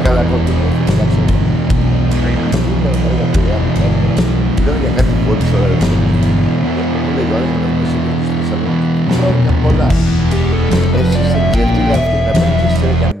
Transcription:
<<
  \new Staff \with { instrumentName = "Lead electric guitar" } { \time 4/4 \key e \phrygian \tempo 4 = 73 r1 | r1 | r1 | r8 g'16 a'8 b'16 d''16 e''16 g''8 e''4 r8 | }
  \new Staff \with { instrumentName = "Distorted electric guitar" } { \clef bass \time 4/4 \key e \phrygian <e, b, e>4. <e, b, e>4. <e, b, e>4 | <e, b, e>4. <e, b, e>4. <e, b, e>4 | <e, b, e>4. <e, b, e>4. <e, b, e>4 | <e, e>4 <f, f>4 <ais, ais>8 e,8 <e, e>4 | }
  \new Staff \with { instrumentName = "Distorted electric guitar" } { \clef bass \time 4/4 \key e \phrygian <e, b, e>2~ <e, b, e>8 <e, b, e>8 <e, b, e>4 | <e, b, e>2~ <e, b, e>8 <e, b, e>8 <e, b, e>4 | <e, b, e>2~ <e, b, e>8 <e, b, e>8 <e, b, e>4 | <e, e>4 <f, f>4 <ais, ais>8 e,8 <e, e>4 | }
  \new Staff \with { instrumentName = "Fingered electric bass" } { \clef bass \time 4/4 \key e \phrygian e,,4 g,,4 b,,4 b,,4 | e,,8 g,,8 b,,8 b,,8 a,,8 e,,8 g,,4 | r1 | e,,4 f,,4 ais,,8 e,,8 e,,4 | }
  \new DrumStaff \with { instrumentName = "Drums" } \drummode { \time 4/4 <bd cymr>8 cymr8 <cymr sn>8 <bd cymr>8 <bd cymr>8 cymr8 <cymr sn>8 cymr8 | <bd cymr>8 cymr8 <cymr sn>8 <bd cymr>8 <bd cymr>8 cymr8 <cymr sn>8 cymr8 | r4 r4 r4 sn16 tommh16 toml16 tomfh16 | <cymc bd>8 cymr8 <cymr sn>8 cymr8 <bd cymr>8 cymr8 <cymr sn>16 sn16 cymr8 | }
>>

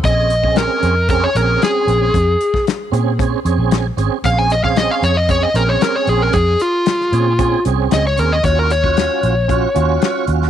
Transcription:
<<
  \new Staff \with { instrumentName = "Electric slide guitar" } { \time 4/4 \key bes \minor \tempo 4 = 114 ees''4 bes'4 bes'16 des''16 bes'8 aes'4~ | aes'4 r2. | f''16 aes''16 ees''16 f''16 ees''16 f''16 des''16 ees''16 des''16 ees''16 bes'16 des''16 bes'16 des''16 aes'16 bes'16 | aes'8 f'2 r8 ees''16 des''16 bes'16 ees''16 |
des''16 bes'16 des''2. r8 | }
  \new Staff \with { instrumentName = "Tonewheel organ" } { \time 4/4 \key bes \minor <c' des' aes'>8 r16 <c' des' aes'>4 r16 <c' des' aes'>8 <c' des' aes'>4. | r4. <c' des' aes'>8 <c' des' aes'>8 <c' des' aes'>8. r16 <c' des' aes'>8 | <c' des' aes'>8 r16 <c' des' aes'>4 r16 <c' des' aes'>8 <c' des' aes'>4. | r4. <c' des' aes'>8 <c' des' aes'>8 <c' des' aes'>8. r16 <c' des' aes'>8 |
<des' f' ges'>8 r16 <des' f' ges'>4 r16 <des' f' ges'>8 <des' f' ges'>4. | }
  \new Staff \with { instrumentName = "Fingered electric bass" } { \clef bass \time 4/4 \key bes \minor bes,,4. f,4 bes,,8 r8 bes,,8 | f,8 r4 bes,4 f,16 bes,,8. aes,,16 r16 | bes,,4. f,4 bes,,8 r8 bes,,8 | f,8 r4 bes,4 c,8 des,8 ees,8 |
ees,4. bes,,4 ees,8 r8 ees,8 | }
  \new DrumStaff \with { instrumentName = "Drums" } \drummode { \time 4/4 <hh bd>8 hh16 bd16 <hh sn>8 hh8 <hh bd>8 hh8 <hh sn>8 hh8 | <hh bd>8 hh16 <bd sn>16 <hh sn>8 hh8 <hh bd>8 hh8 <hh sn>8 hh8 | <hh bd>8 hh16 bd16 <hh sn>8 hh8 <hh bd>8 hh8 <hh sn>8 hh8 | <hh bd>8 hh8 <hh sn>16 sn16 hh8 <hh bd>8 hh8 <hh sn>8 hh8 |
<hh bd>8 hh16 bd16 <hh sn>8 hh8 <hh bd>8 hh8 <hh sn>8 hh16 sn16 | }
>>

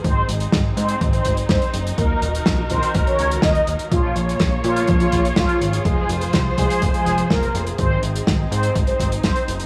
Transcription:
<<
  \new Staff \with { instrumentName = "Analog polysynth" } { \time 4/4 \key aes \mixolydian \tempo 4 = 124 c''8 r4 c''8 r16 c''8 r16 c''8. r16 | bes'8 r4 c''8 r16 des''8 r16 ees''8. r16 | f'8 r4 f'8 r16 f'8 r16 f'8. r16 | aes'8 r4 aes'8 r16 aes'8 r16 bes'8. r16 |
c''8 r4 c''8 r16 c''8 r16 c''8. r16 | }
  \new Staff \with { instrumentName = "String section" } { \time 4/4 \key aes \mixolydian << { r1 | <ees bes'>1 | <bes des''>1 | <f c''>1 |
r1 | } \\ { <c' ees' aes'>1 | ges'1 | <f' aes'>1~ | <f' aes'>1 |
<c' ees'>1 | } >> }
  \new Staff \with { instrumentName = "Analog synth bass" } { \clef bass \time 4/4 \key aes \mixolydian aes,,8 aes,,8 aes,,8 aes,8 aes,,8 aes,,8 ges,,8 ges,,8 | ees,,8 ees,,8 bes,,8 bes,,8 ees,,8 des,8 ees,,8 ees,,8 | bes,,8 bes,,8 bes,,8 bes,8 bes,,8 bes,,8 aes,,8 aes,,8 | f,,8 f,,8 c,8 c,8 f,,8 f,,8 f,,8 f,,8 |
aes,,8 aes,,8 aes,,8 aes,8 aes,,8 aes,,8 ges,,8 ges,,8 | }
  \new DrumStaff \with { instrumentName = "Drums" } \drummode { \time 4/4 <hh bd>8 hh16 hh16 <hh bd sn>8 hh16 hh16 <hh bd>16 hh16 <hh bd>16 hh16 <hh bd sn>16 hh16 hh16 hh16 | <hh bd>8 hh16 hh16 <hh bd sn>8 <hh bd>16 hh16 <hh bd>16 hh16 hh16 hh16 <hh bd sn>16 hh16 hh16 hh16 | <hh bd>8 hh16 hh16 <hh bd sn>8 hh16 hh16 <hh bd>16 hh16 <hh bd>16 hh16 <hh bd sn>16 hh16 hh16 hh16 | <hh bd>8 hh16 hh16 <hh bd sn>8 <hh bd>16 hh16 <hh bd>16 hh16 hh16 hh16 <hh bd sn>16 hh16 hh16 hh16 |
<hh bd>8 hh16 hh16 <hh bd sn>8 hh16 hh16 <hh bd>16 hh16 <hh bd>16 hh16 <hh bd sn>16 hh16 hh16 hh16 | }
>>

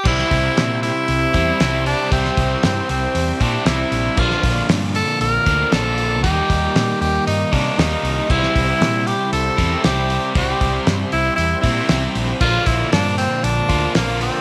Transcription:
<<
  \new Staff \with { instrumentName = "Tenor saxophone" } { \time 4/4 \key c \mixolydian \tempo 4 = 117 e'4. e'2 d'8 | c'4 c'8 c'4 d'8 e'4 | f'4 r8 a'8 bes'4 a'4 | g'4. g'8 ees'8 d'8 ees'4 |
e'4. g'8 a'4 g'4 | g'4 r8 e'8 e'8 e'4 r8 | f'8 e'8 d'8 c'8 d'4 bes8 c'8 | }
  \new Staff \with { instrumentName = "Tonewheel organ" } { \time 4/4 \key c \mixolydian <g c' e' c''>1~ | <g c' e' c''>1 | <f bes d' d''>1 | <g bes ees' bes'>1 |
<g c' e' c''>1~ | <g c' e' c''>1 | <f bes d' bes'>1 | }
  \new Staff \with { instrumentName = "Overdriven electric guitar" } { \clef bass \time 4/4 \key c \mixolydian <c g c' e'>2~ <c g c' e'>8 <c g c' e'>8 <c g c' e'>4 | <c g c' e'>2~ <c g c' e'>8 <c g c' e'>8 <c g c' e'>4 | <bes, d f bes d'>2~ <bes, d f bes d'>8 <bes, d f bes d'>8 <bes, d f bes d'>4 | <ees g bes ees'>2~ <ees g bes ees'>8 <ees g bes ees'>8 <ees g bes ees'>4 |
<c g c' e'>2~ <c g c' e'>8 <c g c' e'>8 <c g c' e'>4 | <c g c' e'>2~ <c g c' e'>8 <c g c' e'>8 <c g c' e'>4 | <bes, d f bes f'>2~ <bes, d f bes f'>8 <bes, d f bes f'>8 <bes, d f bes f'>4 | }
  \new Staff \with { instrumentName = "Fretless electric bass" } { \clef bass \time 4/4 \key c \mixolydian c,8 c,8 bes,4 c,8 e,8 c,4 | c,8 c,8 g,8 c,8 e,8 bes,8 c,8 bes,,8 | bes,,8 bes,,8 g,4 bes,,8 d,8 bes,,4 | ees,8 ees,8 bes,8 ees,8 g,8 c8 ees,8 c,8 |
c,8 c,8 bes,4 c,8 e,8 c,4 | c,8 c,8 g,8 c,8 e,8 bes,8 c,8 bes,,8 | bes,,8 bes,,8 g,4 bes,,8 d,8 bes,,4 | }
  \new DrumStaff \with { instrumentName = "Drums" } \drummode { \time 4/4 <cymc bd>16 sn16 <hho bd>8 <hho sn>8 hho8 hho8 <hho bd>8 <hho sn>8 hho8 | <hho bd>16 sn16 <hho bd>8 <hho sn>8 hho8 hho8 <hho bd>8 <hho sn>8 hho8 | <cymc bd>16 sn16 <hho bd>8 <hho sn>8 hho8 hho8 <hho bd>8 <hho sn>8 hho8 | <hho bd>8 <hho bd>8 <hho sn>8 hho8 hho8 <hho bd>8 <hho sn>8 hho8 |
<cymc bd>16 sn16 <hho bd>8 <hho sn>8 hho8 hho8 <hho bd>8 <hho sn>8 hho8 | <hho bd>8 <hho bd>8 <hho sn>8 hho8 hho8 <hho bd>8 <hho sn>8 hho8 | <cymc bd>8 <hho bd>8 <hho sn>8 hho8 hho8 <hho bd>8 <hho sn>8 hho8 | }
>>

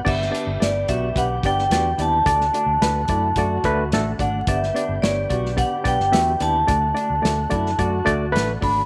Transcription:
<<
  \new Staff \with { instrumentName = "Vibraphone" } { \time 4/4 \key g \lydian \tempo 4 = 109 e''4 d''8 e''8 fis''8 g''4 a''8~ | a''2~ a''8 r4 fis''16. fis''32 | e''4 d''4 fis''8 g''4 a''8~ | a''2~ a''8 r4 b''8 | }
  \new Staff \with { instrumentName = "Clean electric guitar" } { \time 4/4 \key g \lydian r8 d'8 r8 fis'8 g'4 fis'8 e'8 | r8 d'8 r8 e'8 fis'4 r8 d'8 | r8 d'8 r8 fis'8 g'4 fis'8 e'8 | r8 d'8 r8 e'8 fis'4 r8 d'8 | }
  \new Staff \with { instrumentName = "Reed electric piano" } { \time 4/4 \key g \lydian <b d' g' d''>8 <b d' g' d''>8 <b d' g' d''>8 <b d' g' d''>8 <b d' g' b'>8 <b d' g' d''>8 <b d' g' d''>8 <b d' g' d''>8 | <a d' fis' d''>8 <a d' fis' d''>8 <a d' fis' b'>8 <a d' fis' d''>8 <a d' fis' d''>8 <a d' fis' b'>8 <a d' fis' a'>8 <a d' fis' d''>8 | <b d' g' d''>8 <b d' g' d''>8 <b d' g' cis''>8 <b d' g' d''>8 <b d' g' d''>8 <b d' g' d''>8 <b d' g' e''>8 <b d' g' d''>8 | <a d' fis' d''>8 <a d' fis' d''>8 <a d' fis' d''>8 <a d' fis' d''>8 <a d' fis' d''>8 <a d' fis' d''>8 <a d' fis' b'>8 <a d' fis' d''>8 | }
  \new Staff \with { instrumentName = "Tonewheel organ" } { \time 4/4 \key g \lydian <b g'>1 | <a fis'>1 | <b g'>1 | <a fis'>1 | }
  \new Staff \with { instrumentName = "Tonewheel organ" } { \clef bass \time 4/4 \key g \lydian d1~ | d1~ | d1 | d1 | }
  \new Staff \with { instrumentName = "Fingered electric bass" } { \clef bass \time 4/4 \key g \lydian g,,8 r16 g,,16 g,,8 b,,8 b,,8 g,,8 e,8 ees,8 | d,8 r16 d,16 d,8 fis,8 fis,8 d,8 a,,8 gis,,8 | g,,8 r16 g,,16 g,,8 b,,8. r16 b,,16 g,,16 e,8 ees,8 | d,8 r16 d,16 d,8 fis,8 fis,8 d,8 a,,8 gis,,8 | }
  \new DrumStaff \with { instrumentName = "Drums" } \drummode { \time 4/4 <cymc bd>16 sn16 hh8 <hh sn>8 <hh bd>8 <hh bd>8 <hh bd>16 sn16 <hh sn>8 hh8 | <hh bd>16 sn16 hh8 <hh sn>8 <hh bd>8 <hh bd>8 <hh bd>8 <hh sn>8 <hh bd>8 | <hh bd>16 sn16 hh8 <hh sn>8 <hh bd>16 sn16 <hh bd>8 <hh bd>16 sn16 <hh sn>8 hh8 | <hh bd>8 hh8 <hh sn>8 <hh bd>16 sn16 <hh bd>8 <hh bd>8 <hh sn>8 <hho bd>8 | }
>>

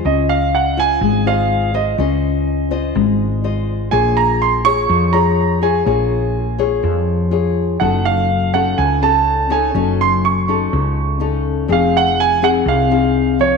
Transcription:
<<
  \new Staff \with { instrumentName = "Grand piano" } { \time 4/4 \key des \major \tempo 4 = 124 ees''8 f''8 ges''8 aes''4 f''4 ees''8~ | ees''4. r2 r8 | aes''8 bes''8 c'''8 des'''4 bes''4 aes''8~ | aes''4. r2 r8 |
ges''8 f''4 ges''8 aes''8 a''4 aes''8~ | aes''8 c'''8 des'''2~ des'''8 r8 | f''8 ges''8 aes''8 ges''8 f''4. des''8 | }
  \new Staff \with { instrumentName = "Nylon-string guitar" } { \time 4/4 \key des \major << { <f' bis' dis''>4 r8 <f' c'' ees''>4 <f' c'' ees''>4 <f' c'' ees''>8 | <f' c'' ees''>4. <f' c'' ees''>4. <f' c'' ees''>4 | <f' aes' des''>4. <f' aes' des''>4 <f' aes' des''>4 <f' aes' des''>8 | <f' aes' des''>4 r8 <f' aes' des''>4. <f' aes' des''>4 |
<des' ees' a'>4 r8 <des' ees' a'>4 <des' ees' a'>4 <des' ees' a'>8 | <des' ees' a'>4 r8 <des' ees' a'>4. <des' ees' a'>4 | <c' ees' aes'>4. <c' ees' aes'>4 <c' ees' aes'>4 <f ees'>8 | } \\ { des'2 aes2 | des'2 aes2 | bes2 f2 | bes2 f2 |
ges2 des2 | ges2 des2 | f2 c2 | } >> }
  \new Staff \with { instrumentName = "Fretless electric bass" } { \clef bass \time 4/4 \key des \major des,2 aes,,2 | des,2 aes,,2 | bes,,2 f,2 | bes,,2 f,2 |
ges,,2 des,2 | ges,,2 des,2 | f,,2 c,2 | }
>>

